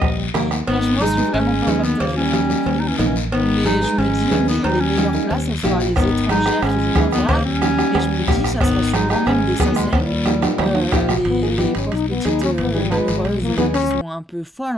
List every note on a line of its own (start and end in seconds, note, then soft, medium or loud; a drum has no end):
0.00 0.28 A#1 medium
0.00 0.31 G3 medium
0.00 0.31 D#5 loud
0.00 bombo low medium
0.00 bombo rim medium
0.00 cowbell medium
0.00 long guiro medium
0.34 0.61 D#2 medium
0.34 0.58 A#3 medium
0.34 0.58 D#4 medium
0.34 0.58 A#4 loud
0.34 bombo rim medium
0.34 high conga medium
0.34 low conga medium
0.34 low timbale medium
0.34 short guiro medium
0.51 bombo rim medium
0.51 low timbale medium
0.51 short guiro medium
0.67 1.21 G#1 medium
0.67 0.99 D#3 medium
0.67 0.98 B3 loud
0.67 cowbell loud
0.67 high conga soft
0.67 long guiro medium
1.00 1.34 G#3 medium
1.00 1.07 B3 medium
1.00 1.35 D#4 loud
1.00 1.07 D#4 medium
1.00 1.07 G#4 medium
1.00 cowbell medium
1.00 high conga medium
1.00 short guiro medium
1.17 1.35 B3 medium
1.17 1.35 D#4 medium
1.17 1.35 G#4 medium
1.17 short guiro medium
1.34 1.60 G#1 loud
1.34 1.85 G#3 medium
1.34 1.85 C#4 loud
1.34 cowbell medium
1.34 high conga soft
1.34 long guiro medium
1.67 1.93 D#2 loud
1.67 1.90 B3 medium
1.67 1.90 D#4 medium
1.67 1.90 G#4 medium
1.67 cowbell medium
1.67 high conga medium
1.67 low timbale medium
1.67 short guiro medium
1.84 2.02 D#3 medium
1.84 2.02 B3 loud
1.84 short guiro medium
2.00 2.53 D#2 medium
2.00 2.16 C#3 medium
2.00 2.16 A#3 medium
2.00 cowbell loud
2.00 high conga soft
2.00 long guiro medium
2.16 2.80 G3 medium
2.16 2.82 C#4 loud
2.33 2.39 A#3 medium
2.33 2.39 D#4 medium
2.33 2.39 G4 medium
2.33 cowbell medium
2.33 high conga medium
2.33 short guiro medium
2.50 2.67 A#3 medium
2.50 2.67 D#4 medium
2.50 2.67 G4 medium
2.50 short guiro medium
2.66 2.93 D#2 loud
2.66 cowbell medium
2.66 high conga soft
2.66 long guiro medium
2.80 2.90 G3 medium
2.80 2.90 D#4 medium
2.88 2.99 E3 medium
2.88 2.99 C#4 medium
2.97 3.32 A#1 medium
2.97 3.09 D#3 medium
2.97 3.22 A#3 medium
2.97 3.08 B3 medium
2.97 3.22 D#4 medium
2.97 3.22 A#4 medium
2.97 cowbell medium
2.97 high conga medium
2.97 low conga medium
2.97 short guiro medium
3.06 3.16 E3 medium
3.06 3.16 C#4 medium
3.16 short guiro medium
3.32 3.85 G#1 medium
3.32 3.67 D#3 medium
3.32 3.67 B3 loud
3.32 cowbell loud
3.32 high conga soft
3.32 long guiro medium
3.65 3.98 G#3 medium
3.65 3.71 B3 medium
3.65 4.00 D#4 loud
3.65 3.71 D#4 medium
3.65 3.71 G#4 medium
3.65 cowbell medium
3.65 high conga medium
3.65 short guiro medium
3.81 3.99 B3 medium
3.81 3.99 D#4 medium
3.81 3.99 G#4 medium
3.81 short guiro medium
3.98 4.25 G#1 loud
3.98 4.48 G#3 medium
3.98 4.48 C#4 loud
3.98 cowbell medium
3.98 high conga soft
3.98 long guiro medium
4.30 4.58 D#2 medium
4.30 4.54 B3 medium
4.30 4.54 D#4 medium
4.30 4.54 G#4 medium
4.30 cowbell medium
4.30 high conga medium
4.30 low timbale medium
4.30 short guiro medium
4.48 4.66 D#3 medium
4.48 4.65 B3 medium
4.48 short guiro medium
4.64 5.17 D#2 medium
4.64 4.81 G3 medium
4.64 4.82 D#4 medium
4.64 cowbell loud
4.64 long guiro medium
4.81 5.53 G3 medium
4.81 5.53 C#4 loud
4.97 5.03 A#3 medium
4.97 5.03 D#4 medium
4.97 5.03 G4 medium
4.97 cowbell medium
4.97 high conga medium
4.97 short guiro medium
5.14 5.31 A#3 medium
5.14 5.31 D#4 medium
5.14 5.32 A#4 medium
5.14 short guiro medium
5.30 5.57 D#2 loud
5.30 cowbell medium
5.30 high conga soft
5.30 long guiro medium
5.63 5.96 A#1 medium
5.63 5.87 A#3 medium
5.63 5.87 D#4 medium
5.63 5.87 G4 loud
5.63 cowbell medium
5.63 high conga medium
5.63 low conga medium
5.63 short guiro medium
5.80 short guiro medium
5.96 6.49 G#1 medium
5.96 6.28 D#3 medium
5.96 6.27 B3 loud
5.96 bombo low medium
5.96 bombo rim medium
5.96 cowbell loud
5.96 high conga soft
5.96 long guiro medium
6.29 6.64 G#3 medium
6.29 6.35 B3 medium
6.29 6.36 D#4 medium
6.29 6.65 D#4 loud
6.29 6.36 G#4 medium
6.29 bombo rim medium
6.29 cowbell medium
6.29 high conga medium
6.29 short guiro medium
6.46 6.63 B3 medium
6.46 6.64 D#4 medium
6.46 6.64 G#4 medium
6.46 bombo rim medium
6.46 short guiro medium
6.62 6.89 G#1 loud
6.62 7.12 G#3 medium
6.62 7.13 C#4 loud
6.62 bombo rim medium
6.62 cowbell medium
6.62 high conga soft
6.62 long guiro medium
6.95 7.22 D#2 medium
6.95 7.19 B3 medium
6.95 7.19 D#4 medium
6.95 7.19 G#4 medium
6.95 bombo low medium
6.95 bombo rim medium
6.95 cowbell medium
6.95 high conga medium
6.95 short guiro medium
7.12 7.31 D#3 medium
7.12 7.30 B3 loud
7.12 bombo rim medium
7.12 short guiro medium
7.29 7.82 D#2 medium
7.29 7.45 C#3 medium
7.29 7.44 A#3 loud
7.29 bombo low medium
7.29 bombo rim medium
7.29 cowbell loud
7.29 high conga soft
7.29 long guiro medium
7.45 8.41 G3 medium
7.45 8.40 C#4 loud
7.61 7.68 A#3 medium
7.61 7.68 D#4 medium
7.61 7.68 G4 medium
7.61 bombo rim medium
7.61 cowbell medium
7.61 high conga medium
7.61 short guiro medium
7.78 7.96 A#3 medium
7.78 7.96 D#4 medium
7.78 7.96 G4 medium
7.78 bombo rim medium
7.78 short guiro medium
7.95 8.21 D#2 loud
7.95 bombo rim medium
7.95 cowbell medium
7.95 high conga soft
7.95 long guiro medium
8.28 8.61 A#1 loud
8.28 8.51 A#3 loud
8.28 8.51 D#4 medium
8.28 8.51 G4 loud
8.28 bombo low medium
8.28 bombo rim medium
8.28 cowbell medium
8.28 high conga medium
8.28 low conga medium
8.28 short guiro medium
8.44 bombo rim medium
8.44 short guiro medium
8.61 9.14 G#1 medium
8.61 8.96 D#3 medium
8.61 8.95 B3 loud
8.61 bombo low medium
8.61 bombo rim medium
8.61 cowbell loud
8.61 high conga soft
8.61 long guiro medium
8.93 9.10 G#3 medium
8.93 9.00 B3 medium
8.93 9.11 D#4 loud
8.93 9.00 D#4 medium
8.93 9.00 G#4 medium
8.93 bombo rim medium
8.93 cowbell medium
8.93 high conga medium
8.93 short guiro medium
9.09 9.26 G3 medium
9.09 9.27 B3 medium
9.09 9.27 D#4 medium
9.09 9.26 D#4 loud
9.09 9.28 G#4 medium
9.09 bombo rim medium
9.09 short guiro medium
9.27 9.53 G#1 loud
9.27 9.58 G#3 medium
9.27 9.58 C#4 loud
9.27 bombo rim medium
9.27 cowbell medium
9.27 long guiro medium
9.59 9.86 D#2 medium
9.59 9.78 D#3 medium
9.59 9.83 B3 medium
9.59 9.78 B3 medium
9.59 9.83 D#4 medium
9.59 9.83 G#4 medium
9.59 bombo low medium
9.59 bombo rim medium
9.59 cowbell medium
9.59 high conga medium
9.59 short guiro medium
9.76 9.93 B2 medium
9.76 9.92 G#3 medium
9.76 bombo rim medium
9.76 short guiro medium
9.93 10.46 D#2 medium
9.93 10.89 A#2 medium
9.93 10.88 G3 medium
9.93 bombo low medium
9.93 bombo rim medium
9.93 cowbell loud
9.93 high conga soft
9.93 long guiro medium
10.25 10.32 A#3 medium
10.25 10.32 D#4 medium
10.25 10.32 G4 medium
10.25 bombo rim medium
10.25 cowbell medium
10.25 high conga medium
10.25 short guiro medium
10.42 10.60 A#3 medium
10.42 10.60 D#4 medium
10.42 10.60 G4 medium
10.42 bombo rim medium
10.42 high conga medium
10.42 high timbale loud
10.42 short guiro medium
10.58 10.86 D#2 loud
10.58 bombo rim medium
10.58 cowbell medium
10.58 high conga medium
10.58 low timbale loud
10.58 long guiro medium
10.75 high timbale loud
10.92 11.19 A#1 medium
10.92 11.15 A#3 medium
10.92 11.16 D#4 medium
10.92 11.16 G4 loud
10.92 bombo low medium
10.92 bombo rim medium
10.92 cowbell medium
10.92 low timbale medium
10.92 short guiro medium
11.09 bombo rim medium
11.09 low conga medium
11.09 low timbale medium
11.09 short guiro medium
11.25 11.65 G#1 medium
11.25 11.45 B3 medium
11.25 high timbale medium
11.25 long guiro medium
11.42 11.59 A#3 medium
11.42 11.48 B3 medium
11.42 11.48 D#4 medium
11.42 11.48 G#4 medium
11.58 11.82 B3 medium
11.58 11.75 B3 medium
11.58 11.82 D#4 medium
11.58 11.82 G4 medium
11.58 high conga medium
11.58 high timbale medium
11.58 short guiro medium
11.75 11.89 G#1 medium
11.75 11.95 C#4 medium
11.75 high timbale medium
11.75 short guiro medium
11.92 12.19 B1 medium
11.92 12.09 D#4 medium
11.92 high timbale medium
11.92 long guiro medium
12.10 12.28 B3 medium
12.25 12.60 D#2 loud
12.25 12.42 B3 medium
12.25 12.42 D#4 medium
12.25 12.43 G#4 medium
12.25 high conga medium
12.25 high timbale medium
12.25 short guiro medium
12.41 12.50 C#4 medium
12.41 high timbale medium
12.41 short guiro medium
12.58 12.98 G#1 medium
12.58 12.77 B3 medium
12.58 high timbale medium
12.58 long guiro medium
12.74 12.92 G3 medium
12.74 12.80 B3 medium
12.74 12.80 D#4 medium
12.74 12.80 G#4 medium
12.91 13.38 G#3 medium
12.91 13.15 B3 medium
12.91 13.15 D#4 medium
12.91 13.15 B4 medium
12.91 high conga medium
12.91 high timbale medium
12.91 short guiro medium
13.08 13.21 G#1 medium
13.08 high timbale medium
13.08 short guiro medium
13.24 13.51 B1 medium
13.24 high timbale medium
13.24 long guiro medium
13.41 13.57 A#3 medium
13.41 high conga medium
13.57 13.90 D#2 medium
13.57 13.75 B3 medium
13.57 13.65 B3 medium
13.57 13.75 D#4 medium
13.57 13.75 G#4 medium
13.57 high conga medium
13.57 high timbale medium
13.57 low timbale medium
13.57 short guiro medium
13.74 14.01 C#4 loud
13.74 high timbale medium
13.74 short guiro medium
13.90 14.01 C#2 medium
13.90 high timbale medium
13.90 long guiro medium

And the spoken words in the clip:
Franchement, je suis vraiment pas partageuse hein, comme fille. Mais je me dis, oui, les meilleures places, ce sera les étrangères qui vont l'avoir. Et je me dis, ça sera sûrement même des Sasseng, euh, les, les pauvres petites euh, malheureuses qui sont un peu folles.